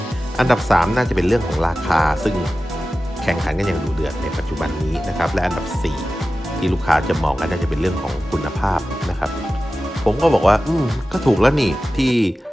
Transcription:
Already playing: B4 G#5, reverse cymbal
0.00 shaker
0.12 G#3 B3 E4 F#4 B4 E5 B5, kick, closed hi-hat, crash, shaker
0.23 closed hi-hat
0.35 E1, open hi-hat, ride, shaker
0.47 G#3 B3 E4 F#4 B4 B5, closed hi-hat, shaker
0.58 kick, clap, closed hi-hat, shaker
0.70 closed hi-hat, shaker
0.82 E1 G#3 B3 E4 F#4 B4 B5, open hi-hat, ride, shaker
0.94 closed hi-hat, shaker
1.05 G#3 B3 E4 F#4 B4 B5, kick, closed hi-hat, shaker
1.17 closed hi-hat, shaker
1.29 B1, open hi-hat, ride, shaker
1.41 G#3 B3 E4 F#4 B4 B5, closed hi-hat, shaker
1.52 kick, clap, closed hi-hat, shaker
1.64 closed hi-hat, shaker
1.76 B1 G#3 B3 E4 F#4 E5 E6, open hi-hat, ride, shaker
1.87 closed hi-hat, shaker
1.99 G#3 B3 E4 F#4 B4 B5, kick, closed hi-hat, shaker
2.11 closed hi-hat
2.23 E1, open hi-hat, ride, shaker
2.34 G#3 B3 E4 F#4 B4 B5, closed hi-hat, shaker
2.46 kick, clap, closed hi-hat, shaker
2.58 closed hi-hat, shaker
2.70 E1 G#3 B3 E4 F#4 B4 B5, open hi-hat, ride, shaker
2.81 closed hi-hat, shaker
2.93 G#3 B3 E4 F#4 B4 B5, kick, closed hi-hat, shaker
3.05 closed hi-hat, shaker
3.16 B1, open hi-hat, ride, shaker
3.28 G#3 B3 E4 F#4 B4 B5, closed hi-hat, shaker
3.40 kick, clap, open hi-hat, shaker
3.52 closed hi-hat, shaker
3.63 B1 G#3 B3 E4 F#4 E5 E6, open hi-hat, ride, shaker
3.75 closed hi-hat, shaker
3.87 E3 A3 B3 C#4 E4 B4 C#5 A5 B5, kick, closed hi-hat, shaker
3.98 closed hi-hat
4.10 A1, open hi-hat, ride, shaker
4.22 A3 B3 C#4 E4 B4 B5, closed hi-hat, shaker
4.33 kick, clap, closed hi-hat, shaker
4.45 closed hi-hat, shaker
4.57 A1 A3 B3 C#4 E4 B4 B5, open hi-hat, ride, shaker
4.69 closed hi-hat, shaker
4.80 A3 B3 C#4 E4 B4 B5, kick, closed hi-hat, shaker
4.92 closed hi-hat, shaker
5.04 E1, open hi-hat, ride, shaker
5.15 A3 B3 C#4 E4 B4 B5, closed hi-hat, shaker
5.27 kick, clap, closed hi-hat, shaker
5.39 closed hi-hat, shaker
5.51 E1 A3 B3 C#4 E4 E5 E6, open hi-hat, ride, shaker
5.62 closed hi-hat, shaker
5.74 A3 B3 C#4 E4 B4 B5, kick, closed hi-hat, shaker
5.86 closed hi-hat
5.98 A1, open hi-hat, ride, shaker
6.09 A3 B3 C#4 E4 B4 B5, closed hi-hat, shaker
6.21 kick, clap, closed hi-hat, shaker
6.33 closed hi-hat, shaker
6.44 A1 A3 B3 C#4 E4 B4 B5, open hi-hat, ride, shaker
6.56 closed hi-hat, shaker
6.68 A3 B3 C#4 E4 B4 B5, kick, closed hi-hat, shaker
6.80 closed hi-hat, shaker
6.91 A1, open hi-hat, ride, shaker
7.03 A3 B3 C#4 E4 B4 B5, closed hi-hat, shaker
7.14 kick, clap, open hi-hat, shaker
7.26 closed hi-hat, shaker
7.38 A1 A3 B3 C#4 E4 E5 E6, open hi-hat, ride, shaker
7.50 closed hi-hat, shaker
7.62 G#3 C#4 D#4 E4 C#5 D#5 G#5 C#6, kick, closed hi-hat, shaker
7.73 closed hi-hat
7.85 C#2, open hi-hat, ride, shaker
7.97 G#3 C#4 D#4 E4 C#5 C#6, closed hi-hat, shaker
8.08 kick, clap, closed hi-hat, shaker
8.20 closed hi-hat, shaker
8.32 C#2 G#3 C#4 D#4 E4 C#5 C#6, open hi-hat, ride, shaker
8.44 closed hi-hat, shaker
8.55 G#3 C#4 D#4 E4 C#5 C#6, kick, closed hi-hat, shaker
8.67 closed hi-hat, shaker
8.79 B1, open hi-hat, ride, shaker
8.91 G#3 C#4 D#4 E4 C#5 C#6, closed hi-hat, shaker
9.02 kick, clap, closed hi-hat, shaker
9.14 closed hi-hat, shaker
9.26 B1 G#3 C#4 D#4 E4 E5 E6, open hi-hat, ride, shaker
9.37 closed hi-hat, shaker
9.49 G#3 C#4 D#4 E4 C#5 C#6, kick, closed hi-hat, shaker
9.61 closed hi-hat
9.73 C#2, open hi-hat, ride, shaker
9.84 G#3 C#4 D#4 E4 C#5 C#6, closed hi-hat, shaker
9.96 kick, clap, closed hi-hat, shaker
10.08 closed hi-hat, shaker
10.19 C#2 G#3 C#4 D#4 E4 C#5 C#6, open hi-hat, ride, shaker
10.31 closed hi-hat, shaker
10.43 G#3 C#4 D#4 E4 C#5 C#6, kick, closed hi-hat, shaker
10.55 closed hi-hat, shaker
10.66 B1, open hi-hat, ride, shaker
10.78 G#3 C#4 D#4 E4 C#5 C#6, closed hi-hat, shaker
10.90 kick, clap, open hi-hat, shaker
11.02 closed hi-hat, shaker
11.13 B1 G#3 C#4 D#4 E4 E5 E6, open hi-hat, ride, shaker
11.25 closed hi-hat, shaker
11.37 G#3 B3 D#4 F#4 B4 B5, kick, closed hi-hat, shaker
11.48 closed hi-hat
11.60 G#1, open hi-hat, ride, shaker
11.72 G#3 B3 D#4 F#4 B4 B5, closed hi-hat, shaker
11.83 kick, clap, closed hi-hat, shaker
11.95 closed hi-hat, shaker
12.07 G#1 G#3 B3 D#4 F#4 B4 B5, open hi-hat, ride, shaker

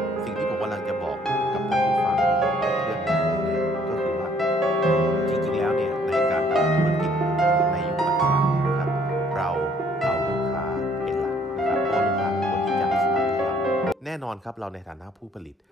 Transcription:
Already playing: F2 G#3 A#4 C5
0.16 G#4
0.36 C5
0.60 G#4
0.85 C5
1.07 G#4
1.26 C3 G#5
1.53 G#3
1.72 C5 G5
1.98 G#4
2.18 C5 F5
2.42 G#4 C#5
2.62 C5 D#5
2.87 G#4
3.07 E2 E5
3.33 G3
3.54 C5
3.75 G4
3.98 C5
4.20 G4
4.39 C5 E5
4.62 G4 C#5
4.82 E2 C5
5.06 G3
5.26 C5
5.48 G4
5.69 C5
5.92 G4
6.12 C5 E5
6.36 G4
6.51 F5
6.56 D#2 D#5
6.78 F3
6.99 A4
7.21 F4
7.38 C5 F5
7.60 F4
7.80 C5
7.99 F4 A#5
8.20 C#2 C#6
8.43 F3
8.65 A#4
8.87 F4
9.09 A#4
9.31 A#5
9.54 A#4
9.79 F4
10.01 C2 E5
10.28 G3
10.52 G4
10.76 C4
11.00 G4
11.24 C4
11.49 G4
11.58 F5
11.66 E5
11.72 C4
11.76 C#5
11.85 E5
11.93 G2 F5
12.18 G3 G5
12.42 G4 G#5
12.67 C4 G5
12.91 G4 F5
13.16 C4 E5
13.39 G4 C#5
13.64 C4 C5
13.83 F2 A#4

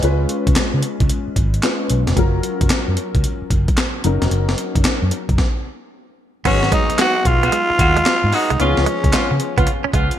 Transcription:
Already playing: D#5
0.02 C#2 G#3 C#4 F4 B4, closed hi-hat
0.29 closed hi-hat
0.47 C#2, kick, closed hi-hat
0.56 snare, clap, closed hi-hat
0.74 C#3
0.83 closed hi-hat
1.00 C#2, kick, closed hi-hat
1.09 closed hi-hat
1.28 muted fingered electric bass stroke
1.36 G#1, kick, closed hi-hat
1.54 closed hi-hat
1.63 G#3 C#4 F4 B4, snare, clap, closed hi-hat
1.90 B1, closed hi-hat
2.07 F1, snare, closed hi-hat
2.16 F#1 F#3 C#4 F4 A#4, kick, closed hi-hat
2.43 closed hi-hat
2.61 F#1, kick, closed hi-hat
2.70 muted fingered electric bass stroke, snare, clap, closed hi-hat
2.88 F#2
2.97 closed hi-hat
3.15 C#2, kick, closed hi-hat
3.24 closed hi-hat
3.42 muted fingered electric bass stroke
3.50 F#1, kick, closed hi-hat
3.68 kick, closed hi-hat
3.78 snare, clap, closed hi-hat
4.04 F#1 F#3 C#4 D#4 A#4, closed hi-hat
4.22 F1, snare, closed hi-hat
4.31 F#1, closed hi-hat
4.49 snare
4.58 closed hi-hat
4.75 F#1, kick, closed hi-hat
4.85 muted fingered electric bass stroke, snare, clap, closed hi-hat
5.02 F#2
5.11 closed hi-hat
5.29 F#1, kick, closed hi-hat
5.38 kick, snare
6.45 G#1 F#3 G#3 B3 C#4 D#4 F#4 G#4, kick, closed hi-hat, crash
6.63 snare
6.72 G#3 D#4, kick, closed hi-hat
6.90 muted clean electric guitar stroke, muted fingered electric bass stroke, closed hi-hat
6.99 G#3 B3 F#4, snare, clap, closed hi-hat
7.16 muted clean electric guitar stroke
7.25 B1 F4, kick, closed hi-hat
7.43 G#3 B3 F#4, closed hi-hat
7.52 G#3, closed hi-hat
7.70 muted clean electric guitar stroke, muted fingered electric bass stroke
7.79 D#2 G#3 B3 F#4, kick, closed hi-hat
7.97 G#3, closed hi-hat
8.06 F#3, snare, clap, closed hi-hat
8.24 G#2
8.32 G#3 B3 D#4 F#4, muted clean electric guitar stroke, open hi-hat
8.50 C2 G#3, closed hi-hat
8.59 C#2 D#3 B3 C#4 F4 G#4, closed hi-hat
8.66 F3
8.77 C#2, snare
8.86 G#3, closed hi-hat
9.04 C#2, muted clean electric guitar stroke, kick, closed hi-hat
9.13 G#3 B3 C#4 F4, muted fingered electric bass stroke, snare, clap, closed hi-hat
9.31 C#3, muted clean electric guitar stroke
9.40 closed hi-hat
9.57 C#2 B3 C#4 F4, kick, closed hi-hat
9.67 muted clean electric guitar stroke, closed hi-hat
9.84 C#4, muted fingered electric bass stroke
9.93 C#2 G#3 B3 C#4 F4, kick, closed hi-hat
10.11 closed hi-hat

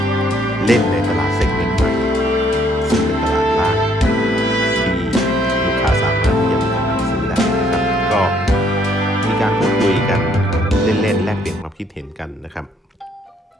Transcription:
Already playing: G1 G2 G3 C4 D4 F4 G4 C5 D5 C6
0.30 A1 G4, ride
0.67 G1 G2 F3 G3 A3 B3 D4 F4 A4 G5 B5, snare, ride
1.04 A3 B3 E4, ride
1.41 B1, kick, ride
1.78 C2 C3 G3 A3 C4 E4 A4 E5 C6, kick, ride
2.15 G4, ride
2.53 D2, ride
2.89 G3 A3 C4 D4 E4 A4, snare, ride
2.97 E4
3.26 ride
3.64 G#1, ride
4.01 A1 A2 G3 B3 C4 E4 G4 B4 E5 B5, kick, ride
4.08 A4
4.38 ride
4.75 B1, ride
5.13 G3 A3 C4 E4 G4 C5, snare, ride
5.50 ride
5.87 G#1 B4, kick, ride
6.24 A1 A2 F3 G3 C4 E4 A4 E5 E6, kick, ride
6.61 ride
6.99 B1, ride
7.36 G3 C4 F4 G#4 E5, snare, ride
7.44 A4
7.73 ride
8.11 F#1, ride
8.47 G1 G2 G3 B3 D4 F4 G4 B4 D6, kick, ride
8.84 ride
9.22 A1 A4, ride
9.60 G3 B3 D4 F4 G4 B4, snare
9.80 snare
9.96 high tom
10.15 mid tom
10.34 F#1, mid tom
10.53 floor tom
10.71 G1 G2 F3 G3 A3 B3 D4 F4 B4, kick, crash
11.08 closed hi-hat
11.45 F1, closed hi-hat

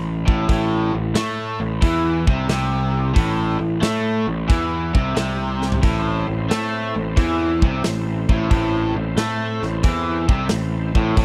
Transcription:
Already playing: A1 A2
0.27 A1 A2, kick
0.49 A1 A2, kick, open hi-hat
0.93 A1 A2
1.14 A2 A3, snare, open hi-hat
1.59 A1 A2
1.81 E2 E3, kick, open hi-hat
2.27 C2 C3, kick
2.49 C2 C3, snare, open hi-hat
3.14 A1 A2, kick, open hi-hat
3.59 A1 A2
3.81 A2 A3, snare, open hi-hat
4.27 A1 A2
4.48 E2 E3, kick, open hi-hat
4.94 C2 C3, kick
5.15 C2 C3, snare, open hi-hat
5.62 snare
5.72 floor tom
5.82 A1 A2 C4 E4 A4 C5, kick, open hi-hat
6.27 A1 A2
6.50 A2 A3, snare, open hi-hat
6.96 A1 A2
7.17 E2 E3, kick, open hi-hat
7.62 C2 C3, kick
7.84 A1 A2, snare, open hi-hat
8.29 A1 A2, kick
8.50 A1 A2 C4 E4 A4 C5, kick, open hi-hat
8.95 A1 A2
9.16 A2 A3, snare, open hi-hat
9.62 A1 A2, snare
9.83 E2 E3, kick, open hi-hat
10.29 C2 C3, kick
10.49 A1 A2, snare, open hi-hat
10.94 A1 A2, kick
11.16 A1 A2 C4 E4 A4 C5, kick, open hi-hat

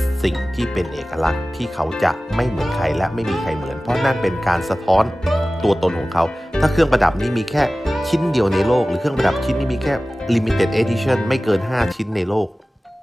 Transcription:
Already playing: C2 C4 F4 G#4 C5
0.32 C4 F4 C5
0.60 C4 F4 G#4 C5
0.97 C4 F4 C5
1.25 D2 D4 F4 A4 C5
1.63 D4 F4 C5
1.91 D4 F4 A4 C5
2.29 A1 D4 E4 C5
2.57 A1 D4 F4 A4 B4
2.61 D4
2.95 D4 F4
3.24 C4 D4 F4 A4 C5
3.61 D4 F4 C5
3.89 A1 C4 E4 A4 B4
3.94 E4 B4
4.27 C4 E4 B4
4.55 C4 E4 A4 B4
4.94 E2 C4 E4 B4
5.22 E2 C4 E4 A4 B4
5.26 E5
5.59 C4 E4 B4
5.87 C4 E4 A4 B4
6.25 C4 E4 B4
6.53 G1 D4 G4 A4 D5
6.91 D4 G4 D5
7.20 D4 G4 A4 D5
7.56 D2 D4 E4 G4 C5 D5
7.84 D2 D4 G4 A4 B4 D5
8.22 D4 G4 D5
8.37 A4
8.50 D4 G4 A4 D5
8.89 D4 G4 D5
9.17 C2 C4 E4 G4 C5 D5
9.54 C4 E4 C5
9.82 C4 E4 G4 C5
10.20 G2 C4 E4 C5
10.48 G2 C4 E4 G4 C5
10.85 C4 E4 C5
11.13 C4 E4 G4 C5
11.51 C4 E4 C5
11.79 F2 C4 F4 A4 C5

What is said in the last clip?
สิ่งที่เป็นเอกลักษณ์ที่เขาจะไม่เหมือนใครและไม่มีใครเหมือน เพราะนั่นเป็นการสะท้อนตัวตนของเขาถ้าเครื่องประดับนี้มีแค่ชิ้นเดียวในโลก หรือเครื่องประดับชิ้นนี้มีแค่ limited edition ไม่เกิน 5 ชิ้นในโลก